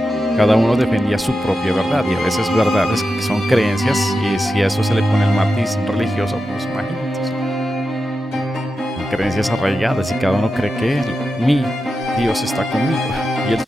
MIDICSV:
0, 0, Header, 1, 5, 480
1, 0, Start_track
1, 0, Key_signature, -3, "minor"
1, 0, Tempo, 436999
1, 1288, Time_signature, 4, 2, 24, 8
1, 5128, Tempo, 455581
1, 9448, Tempo, 437318
1, 14802, End_track
2, 0, Start_track
2, 0, Title_t, "Violin"
2, 0, Program_c, 0, 40
2, 0, Note_on_c, 0, 75, 60
2, 1050, Note_off_c, 0, 75, 0
2, 1286, Note_on_c, 0, 80, 74
2, 2197, Note_off_c, 0, 80, 0
2, 2246, Note_on_c, 0, 84, 74
2, 2711, Note_off_c, 0, 84, 0
2, 2721, Note_on_c, 0, 87, 79
2, 3206, Note_on_c, 0, 86, 69
2, 3223, Note_off_c, 0, 87, 0
2, 3939, Note_on_c, 0, 84, 69
2, 3955, Note_off_c, 0, 86, 0
2, 4162, Note_off_c, 0, 84, 0
2, 4168, Note_on_c, 0, 83, 71
2, 4635, Note_off_c, 0, 83, 0
2, 4641, Note_on_c, 0, 79, 65
2, 5109, Note_off_c, 0, 79, 0
2, 5116, Note_on_c, 0, 80, 67
2, 5585, Note_off_c, 0, 80, 0
2, 5593, Note_on_c, 0, 77, 69
2, 6069, Note_on_c, 0, 75, 56
2, 6084, Note_off_c, 0, 77, 0
2, 6548, Note_on_c, 0, 74, 53
2, 6563, Note_off_c, 0, 75, 0
2, 7026, Note_off_c, 0, 74, 0
2, 7032, Note_on_c, 0, 74, 58
2, 7530, Note_on_c, 0, 72, 45
2, 7546, Note_off_c, 0, 74, 0
2, 8497, Note_off_c, 0, 72, 0
2, 8971, Note_on_c, 0, 79, 65
2, 9055, Note_off_c, 0, 79, 0
2, 9217, Note_on_c, 0, 82, 57
2, 9301, Note_off_c, 0, 82, 0
2, 9454, Note_on_c, 0, 80, 63
2, 9687, Note_on_c, 0, 77, 56
2, 9704, Note_off_c, 0, 80, 0
2, 9936, Note_on_c, 0, 79, 63
2, 9953, Note_off_c, 0, 77, 0
2, 10171, Note_off_c, 0, 79, 0
2, 10178, Note_on_c, 0, 77, 61
2, 10409, Note_off_c, 0, 77, 0
2, 10415, Note_on_c, 0, 74, 58
2, 10503, Note_off_c, 0, 74, 0
2, 10662, Note_on_c, 0, 75, 57
2, 10893, Note_off_c, 0, 75, 0
2, 10898, Note_on_c, 0, 77, 61
2, 10986, Note_off_c, 0, 77, 0
2, 11138, Note_on_c, 0, 75, 60
2, 11379, Note_on_c, 0, 74, 65
2, 11396, Note_off_c, 0, 75, 0
2, 12583, Note_off_c, 0, 74, 0
2, 12589, Note_on_c, 0, 77, 58
2, 12821, Note_off_c, 0, 77, 0
2, 12831, Note_on_c, 0, 79, 74
2, 13299, Note_on_c, 0, 80, 75
2, 13315, Note_off_c, 0, 79, 0
2, 13533, Note_off_c, 0, 80, 0
2, 13540, Note_on_c, 0, 77, 71
2, 13769, Note_on_c, 0, 79, 80
2, 13785, Note_off_c, 0, 77, 0
2, 14005, Note_off_c, 0, 79, 0
2, 14011, Note_on_c, 0, 80, 79
2, 14235, Note_off_c, 0, 80, 0
2, 14242, Note_on_c, 0, 79, 75
2, 14483, Note_on_c, 0, 77, 74
2, 14500, Note_off_c, 0, 79, 0
2, 14719, Note_off_c, 0, 77, 0
2, 14725, Note_on_c, 0, 79, 82
2, 14802, Note_off_c, 0, 79, 0
2, 14802, End_track
3, 0, Start_track
3, 0, Title_t, "Violin"
3, 0, Program_c, 1, 40
3, 0, Note_on_c, 1, 63, 48
3, 104, Note_on_c, 1, 67, 48
3, 120, Note_off_c, 1, 63, 0
3, 336, Note_off_c, 1, 67, 0
3, 342, Note_on_c, 1, 67, 45
3, 824, Note_on_c, 1, 63, 44
3, 840, Note_off_c, 1, 67, 0
3, 1296, Note_off_c, 1, 63, 0
3, 1303, Note_on_c, 1, 68, 52
3, 2205, Note_off_c, 1, 68, 0
3, 2249, Note_on_c, 1, 68, 57
3, 3207, Note_on_c, 1, 67, 52
3, 3223, Note_off_c, 1, 68, 0
3, 4161, Note_off_c, 1, 67, 0
3, 4167, Note_on_c, 1, 67, 55
3, 4637, Note_off_c, 1, 67, 0
3, 4658, Note_on_c, 1, 67, 46
3, 4746, Note_off_c, 1, 67, 0
3, 4890, Note_on_c, 1, 65, 46
3, 4978, Note_off_c, 1, 65, 0
3, 5120, Note_on_c, 1, 63, 51
3, 6051, Note_off_c, 1, 63, 0
3, 6076, Note_on_c, 1, 63, 48
3, 6546, Note_on_c, 1, 65, 40
3, 6562, Note_off_c, 1, 63, 0
3, 7039, Note_on_c, 1, 63, 37
3, 7055, Note_off_c, 1, 65, 0
3, 7517, Note_off_c, 1, 63, 0
3, 7523, Note_on_c, 1, 63, 43
3, 8029, Note_on_c, 1, 65, 46
3, 8045, Note_off_c, 1, 63, 0
3, 8498, Note_off_c, 1, 65, 0
3, 8504, Note_on_c, 1, 63, 35
3, 8973, Note_off_c, 1, 63, 0
3, 8981, Note_on_c, 1, 63, 41
3, 9066, Note_off_c, 1, 63, 0
3, 9208, Note_on_c, 1, 63, 40
3, 9292, Note_off_c, 1, 63, 0
3, 9459, Note_on_c, 1, 63, 42
3, 9546, Note_off_c, 1, 63, 0
3, 9696, Note_on_c, 1, 63, 36
3, 9784, Note_off_c, 1, 63, 0
3, 9939, Note_on_c, 1, 63, 44
3, 10027, Note_off_c, 1, 63, 0
3, 10185, Note_on_c, 1, 63, 41
3, 10273, Note_off_c, 1, 63, 0
3, 10422, Note_on_c, 1, 63, 41
3, 10510, Note_off_c, 1, 63, 0
3, 10673, Note_on_c, 1, 63, 39
3, 10761, Note_off_c, 1, 63, 0
3, 10908, Note_on_c, 1, 65, 44
3, 10996, Note_off_c, 1, 65, 0
3, 11148, Note_on_c, 1, 65, 41
3, 11236, Note_off_c, 1, 65, 0
3, 11381, Note_on_c, 1, 65, 43
3, 11469, Note_off_c, 1, 65, 0
3, 11623, Note_on_c, 1, 65, 40
3, 11711, Note_off_c, 1, 65, 0
3, 11869, Note_on_c, 1, 65, 46
3, 11957, Note_off_c, 1, 65, 0
3, 12111, Note_on_c, 1, 65, 41
3, 12199, Note_off_c, 1, 65, 0
3, 12345, Note_on_c, 1, 65, 45
3, 12433, Note_off_c, 1, 65, 0
3, 12596, Note_on_c, 1, 65, 45
3, 12684, Note_off_c, 1, 65, 0
3, 12840, Note_on_c, 1, 63, 48
3, 12928, Note_off_c, 1, 63, 0
3, 13081, Note_on_c, 1, 63, 47
3, 13168, Note_off_c, 1, 63, 0
3, 13307, Note_on_c, 1, 63, 48
3, 13395, Note_off_c, 1, 63, 0
3, 13538, Note_on_c, 1, 63, 44
3, 13626, Note_off_c, 1, 63, 0
3, 13783, Note_on_c, 1, 63, 54
3, 13871, Note_off_c, 1, 63, 0
3, 14018, Note_on_c, 1, 63, 49
3, 14106, Note_off_c, 1, 63, 0
3, 14259, Note_on_c, 1, 63, 49
3, 14347, Note_off_c, 1, 63, 0
3, 14487, Note_on_c, 1, 63, 48
3, 14575, Note_off_c, 1, 63, 0
3, 14723, Note_on_c, 1, 63, 53
3, 14802, Note_off_c, 1, 63, 0
3, 14802, End_track
4, 0, Start_track
4, 0, Title_t, "Viola"
4, 0, Program_c, 2, 41
4, 0, Note_on_c, 2, 60, 44
4, 337, Note_on_c, 2, 58, 50
4, 354, Note_off_c, 2, 60, 0
4, 581, Note_on_c, 2, 60, 51
4, 597, Note_off_c, 2, 58, 0
4, 811, Note_off_c, 2, 60, 0
4, 817, Note_on_c, 2, 60, 49
4, 1283, Note_off_c, 2, 60, 0
4, 1298, Note_on_c, 2, 60, 47
4, 2203, Note_off_c, 2, 60, 0
4, 2250, Note_on_c, 2, 60, 55
4, 3215, Note_on_c, 2, 59, 53
4, 3232, Note_off_c, 2, 60, 0
4, 4163, Note_off_c, 2, 59, 0
4, 4170, Note_on_c, 2, 59, 51
4, 4638, Note_off_c, 2, 59, 0
4, 4665, Note_on_c, 2, 59, 50
4, 5138, Note_on_c, 2, 60, 52
4, 5154, Note_off_c, 2, 59, 0
4, 6065, Note_off_c, 2, 60, 0
4, 6071, Note_on_c, 2, 60, 43
4, 6554, Note_on_c, 2, 59, 42
4, 6570, Note_off_c, 2, 60, 0
4, 7046, Note_on_c, 2, 60, 36
4, 7062, Note_off_c, 2, 59, 0
4, 7528, Note_off_c, 2, 60, 0
4, 7534, Note_on_c, 2, 60, 40
4, 8740, Note_off_c, 2, 60, 0
4, 8983, Note_on_c, 2, 60, 43
4, 9067, Note_off_c, 2, 60, 0
4, 9217, Note_on_c, 2, 60, 40
4, 9301, Note_off_c, 2, 60, 0
4, 9463, Note_on_c, 2, 60, 41
4, 9551, Note_off_c, 2, 60, 0
4, 9700, Note_on_c, 2, 60, 37
4, 9788, Note_off_c, 2, 60, 0
4, 9940, Note_on_c, 2, 60, 41
4, 10028, Note_off_c, 2, 60, 0
4, 10194, Note_on_c, 2, 60, 40
4, 10281, Note_off_c, 2, 60, 0
4, 10433, Note_on_c, 2, 60, 41
4, 10521, Note_off_c, 2, 60, 0
4, 10670, Note_on_c, 2, 60, 40
4, 10758, Note_off_c, 2, 60, 0
4, 10912, Note_on_c, 2, 59, 43
4, 10999, Note_off_c, 2, 59, 0
4, 11146, Note_on_c, 2, 59, 40
4, 11234, Note_off_c, 2, 59, 0
4, 11384, Note_on_c, 2, 59, 46
4, 11471, Note_off_c, 2, 59, 0
4, 11629, Note_on_c, 2, 59, 39
4, 11717, Note_off_c, 2, 59, 0
4, 11861, Note_on_c, 2, 59, 46
4, 11948, Note_off_c, 2, 59, 0
4, 12114, Note_on_c, 2, 59, 44
4, 12202, Note_off_c, 2, 59, 0
4, 12358, Note_on_c, 2, 59, 44
4, 12446, Note_off_c, 2, 59, 0
4, 12599, Note_on_c, 2, 59, 44
4, 12687, Note_off_c, 2, 59, 0
4, 12835, Note_on_c, 2, 60, 49
4, 12923, Note_off_c, 2, 60, 0
4, 13075, Note_on_c, 2, 60, 46
4, 13163, Note_off_c, 2, 60, 0
4, 13309, Note_on_c, 2, 60, 47
4, 13396, Note_off_c, 2, 60, 0
4, 13550, Note_on_c, 2, 60, 46
4, 13638, Note_off_c, 2, 60, 0
4, 13797, Note_on_c, 2, 60, 51
4, 13884, Note_off_c, 2, 60, 0
4, 14038, Note_on_c, 2, 60, 44
4, 14125, Note_off_c, 2, 60, 0
4, 14269, Note_on_c, 2, 60, 52
4, 14357, Note_off_c, 2, 60, 0
4, 14505, Note_on_c, 2, 60, 54
4, 14593, Note_off_c, 2, 60, 0
4, 14741, Note_on_c, 2, 60, 55
4, 14802, Note_off_c, 2, 60, 0
4, 14802, End_track
5, 0, Start_track
5, 0, Title_t, "Cello"
5, 0, Program_c, 3, 42
5, 0, Note_on_c, 3, 39, 48
5, 1251, Note_off_c, 3, 39, 0
5, 1282, Note_on_c, 3, 41, 56
5, 3200, Note_on_c, 3, 43, 58
5, 3217, Note_off_c, 3, 41, 0
5, 5123, Note_on_c, 3, 44, 49
5, 5139, Note_off_c, 3, 43, 0
5, 6072, Note_on_c, 3, 43, 48
5, 6088, Note_off_c, 3, 44, 0
5, 7033, Note_off_c, 3, 43, 0
5, 7039, Note_on_c, 3, 48, 40
5, 8727, Note_off_c, 3, 48, 0
5, 8973, Note_on_c, 3, 48, 49
5, 9390, Note_off_c, 3, 48, 0
5, 9448, Note_on_c, 3, 48, 50
5, 9876, Note_off_c, 3, 48, 0
5, 9929, Note_on_c, 3, 48, 51
5, 10358, Note_off_c, 3, 48, 0
5, 10416, Note_on_c, 3, 48, 50
5, 10839, Note_off_c, 3, 48, 0
5, 10888, Note_on_c, 3, 48, 54
5, 11312, Note_off_c, 3, 48, 0
5, 11370, Note_on_c, 3, 48, 53
5, 11798, Note_off_c, 3, 48, 0
5, 11863, Note_on_c, 3, 48, 57
5, 12289, Note_off_c, 3, 48, 0
5, 12346, Note_on_c, 3, 48, 57
5, 12767, Note_off_c, 3, 48, 0
5, 12824, Note_on_c, 3, 48, 54
5, 13244, Note_off_c, 3, 48, 0
5, 13302, Note_on_c, 3, 48, 57
5, 13719, Note_off_c, 3, 48, 0
5, 13772, Note_on_c, 3, 48, 64
5, 14193, Note_off_c, 3, 48, 0
5, 14251, Note_on_c, 3, 48, 64
5, 14672, Note_off_c, 3, 48, 0
5, 14729, Note_on_c, 3, 39, 67
5, 14802, Note_off_c, 3, 39, 0
5, 14802, End_track
0, 0, End_of_file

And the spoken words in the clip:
cada uno defendía su propia verdad y a veces verdades que son creencias y si a eso se le pone el matiz religioso, pues imagínate, son creencias arraigadas y cada uno cree que mi Dios está conmigo y el